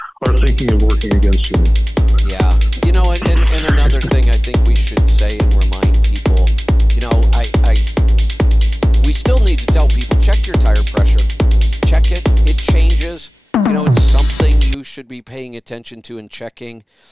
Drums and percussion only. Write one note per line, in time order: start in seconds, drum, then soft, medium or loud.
0.26 kick loud
0.26 closed hi-hat medium
0.37 closed hi-hat medium
0.47 closed hi-hat medium
0.58 closed hi-hat medium
0.68 kick loud
0.68 closed hi-hat medium
0.80 closed hi-hat medium
0.90 closed hi-hat medium
1.01 closed hi-hat medium
1.11 kick loud
1.11 closed hi-hat medium
1.23 closed hi-hat medium
1.33 closed hi-hat medium
1.44 closed hi-hat medium
1.54 kick loud
1.54 closed hi-hat medium
1.65 closed hi-hat medium
1.76 closed hi-hat medium
1.87 closed hi-hat medium
1.97 kick loud
1.97 closed hi-hat medium
2.08 closed hi-hat medium
2.18 closed hi-hat medium
2.30 closed hi-hat medium
2.40 kick loud
2.40 closed hi-hat medium
2.51 closed hi-hat medium
2.61 closed hi-hat medium
2.73 closed hi-hat medium
2.83 kick loud
2.83 closed hi-hat medium
2.94 closed hi-hat medium
3.04 closed hi-hat medium
3.15 closed hi-hat medium
3.26 kick loud
3.26 closed hi-hat medium
3.37 closed hi-hat medium
3.47 closed hi-hat medium
3.58 closed hi-hat medium
3.68 kick loud
3.68 closed hi-hat medium
3.80 closed hi-hat medium
3.90 closed hi-hat medium
4.01 closed hi-hat medium
4.11 kick loud
4.11 closed hi-hat medium
4.23 closed hi-hat medium
4.33 closed hi-hat medium
4.44 closed hi-hat soft
4.54 kick loud
4.54 closed hi-hat medium
4.66 closed hi-hat medium
4.76 closed hi-hat medium
4.87 closed hi-hat medium
4.97 kick loud
4.97 closed hi-hat medium
5.08 closed hi-hat medium
5.19 closed hi-hat medium
5.30 closed hi-hat medium
5.40 kick loud
5.40 closed hi-hat medium
5.51 closed hi-hat medium
5.61 closed hi-hat medium
5.73 closed hi-hat soft
5.83 kick loud
5.83 closed hi-hat medium
5.94 closed hi-hat medium
6.04 closed hi-hat medium
6.16 closed hi-hat soft
6.26 kick loud
6.26 closed hi-hat medium
6.37 closed hi-hat soft
6.47 closed hi-hat medium
6.58 closed hi-hat medium
6.68 kick loud
6.68 closed hi-hat medium
6.80 closed hi-hat medium
6.90 closed hi-hat medium
7.01 closed hi-hat soft
7.11 kick loud
7.11 closed hi-hat medium
7.23 closed hi-hat soft
7.33 open hi-hat loud
7.44 closed hi-hat soft
7.54 kick loud
7.54 closed hi-hat medium
7.66 closed hi-hat soft
7.76 open hi-hat medium
7.87 closed hi-hat soft
7.97 kick loud
7.97 closed hi-hat medium
8.08 closed hi-hat soft
8.18 open hi-hat loud
8.30 closed hi-hat medium
8.40 kick loud
8.40 closed hi-hat medium
8.51 closed hi-hat soft
8.61 open hi-hat medium
8.72 closed hi-hat soft
8.83 kick loud
8.83 closed hi-hat medium
8.94 closed hi-hat medium
9.04 open hi-hat loud
9.15 closed hi-hat soft
9.26 kick loud
9.26 closed hi-hat medium
9.37 closed hi-hat soft
9.47 open hi-hat medium
9.58 closed hi-hat soft
9.68 kick loud
9.68 closed hi-hat medium
9.80 closed hi-hat soft
9.90 open hi-hat loud
10.01 closed hi-hat soft
10.11 kick loud
10.11 closed hi-hat medium
10.23 closed hi-hat soft
10.33 open hi-hat medium
10.44 closed hi-hat soft
10.54 kick loud
10.54 closed hi-hat medium
10.65 closed hi-hat soft
10.76 open hi-hat loud
10.87 closed hi-hat medium
10.97 kick loud
10.97 closed hi-hat medium
11.08 closed hi-hat medium
11.18 open hi-hat medium
11.30 closed hi-hat soft
11.40 kick loud
11.40 closed hi-hat medium
11.51 closed hi-hat medium
11.61 open hi-hat loud
11.73 closed hi-hat medium
11.83 kick loud
11.83 closed hi-hat medium
11.94 closed hi-hat soft
12.04 open hi-hat medium
12.15 closed hi-hat medium
12.26 kick loud
12.26 closed hi-hat medium
12.37 closed hi-hat medium
12.47 open hi-hat loud
12.58 closed hi-hat medium
12.68 kick loud
12.68 closed hi-hat medium
12.80 closed hi-hat medium
12.90 open hi-hat medium
13.01 closed hi-hat medium
13.54 high tom medium
13.65 high tom medium
13.87 mid tom medium
13.97 kick loud
13.97 closed hi-hat medium
13.97 crash medium
14.08 closed hi-hat medium
14.18 open hi-hat loud
14.30 closed hi-hat medium
14.40 kick loud
14.40 closed hi-hat loud
14.51 closed hi-hat medium
14.61 open hi-hat loud